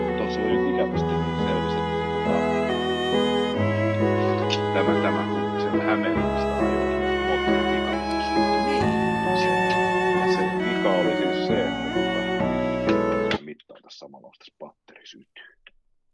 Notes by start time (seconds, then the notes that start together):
Already playing: D#2 F#3 B3 A4 B4
0.08 F#4
0.51 F#3 B3 B4
0.93 E2 G#4 B4
1.38 G#3 B3 G#4 B4
2.25 G#3 B3 B4 E5
2.68 F#4 D#5
3.12 G#3 B3 G#4 B4
3.56 G#2 E4 C#5
4.00 G#3 E4 F#4 B4
4.42 G#4 B4
4.86 G#3 E4 B4
5.29 G#4
5.73 G#3 E4 B4
6.15 C#2 G#4 E5
6.59 G#3 E4 F#4 C#5
7.04 F#5
7.47 G#3 E4 C#5
7.92 E4 G#5
8.36 G#3 E4 G#4 C#5
8.80 A1 F#4 A5
9.24 F#3 F#4 C#5
10.14 F#3 F#4 C#5
10.60 E4 F#5
11.04 F#3 D#4 F#4 C#5
11.48 A#1 C#4 F#5
11.94 F#3 E4 F#4 C#5
12.40 B1 E4 C#5
12.87 G#3 E4 A4 B4
13.32 B1 G#4 D#5